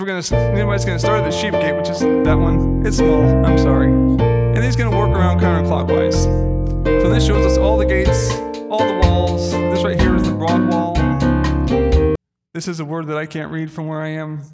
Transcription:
0.31 upright bass A#1, nylon-string guitar A#3 F4 A4 D5
1.03 nylon-string guitar F4 A4 D5
1.28 upright bass F2, nylon-string guitar F3
1.52 nylon-string guitar F4 A4 D5
2.00 nylon-string guitar C4 D#4 A#4
2.25 upright bass F1, nylon-string guitar F3
2.98 nylon-string guitar C4 D#4 A#4
3.21 upright bass C2, nylon-string guitar C3
3.47 nylon-string guitar C4 D#4 A#4
4.18 upright bass A#1, nylon-string guitar A#3 F4 A4 D5
4.92 nylon-string guitar F4 A4 D5
5.16 upright bass F2, nylon-string guitar F3
5.41 nylon-string guitar F4 A4 D5
5.88 nylon-string guitar D#4 A#4 C5
6.13 upright bass F1, nylon-string guitar F3
6.85 nylon-string guitar D#4 A#4 C5
7.09 upright bass C2, nylon-string guitar C3
7.33 nylon-string guitar D#4 A#4 C5
8.05 upright bass A#1, nylon-string guitar A#3 D4 A4 C5, kick, closed hi-hat
8.30 cross-stick, closed hi-hat
8.54 closed hi-hat
8.78 nylon-string guitar D4 A4 C5, closed hi-hat
9.02 upright bass F2, nylon-string guitar F3, kick, cross-stick, closed hi-hat
9.27 closed hi-hat
9.51 nylon-string guitar D4 A4 C5, closed hi-hat
9.76 closed hi-hat
9.99 upright bass G#1, nylon-string guitar G#2 F#3 B3 D#4, kick, cross-stick, closed hi-hat
10.24 closed hi-hat
10.48 nylon-string guitar F#3 B3 D#4, cross-stick, closed hi-hat
10.72 closed hi-hat
10.95 upright bass C#2, nylon-string guitar C#3 F3 B3 D#4, kick, closed hi-hat
11.20 nylon-string guitar F3 B3 D#4, closed hi-hat
11.44 cross-stick, closed hi-hat
11.68 nylon-string guitar A#3 C4 G4, kick, closed hi-hat
11.92 upright bass D#2, nylon-string guitar D#3, kick, closed hi-hat

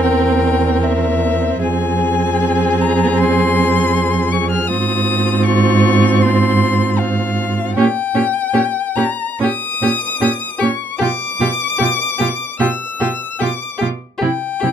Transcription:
Already playing: cello E2, viola C4, violin A#4
0.03 violin G5
0.83 violin E5
1.61 cello F2, viola C4, violin G#4 G#5
2.80 violin A#5
3.18 violin C6
4.32 violin C#6
4.51 violin F6
4.67 cello G#2, viola C4, violin F4 D#6
5.45 violin C#6
6.22 violin C6
6.99 violin F5
7.75 cello A#2, viola C#4, violin G4 G5
8.14 cello A#2, viola C#4, violin G4
8.53 cello A#2, viola C#4, violin G4
8.95 cello A#2, viola C#4, violin G4 A#5
9.39 cello A#2, viola C#4, violin G4 D#6
9.81 cello A#2, viola C#4, violin G4
10.21 cello A#2, viola C#4, violin G4
10.58 cello A#2, violin G4 C#6
10.62 viola C#4
10.98 cello B2, viola F4, violin G4 D6
11.40 cello B2, viola F4, violin G4
11.78 cello B2, viola F4, violin G4
12.18 cello B2, viola F4, violin G4
12.60 cello B2, viola F4, violin G4 E6
13.00 cello B2, viola F4, violin G4
13.39 cello B2, viola F4, violin G4 D6
13.78 viola F4, violin G4
13.82 cello B2
14.18 cello C3, viola E4, violin G4 G5
14.60 cello C3, viola E4, violin G4

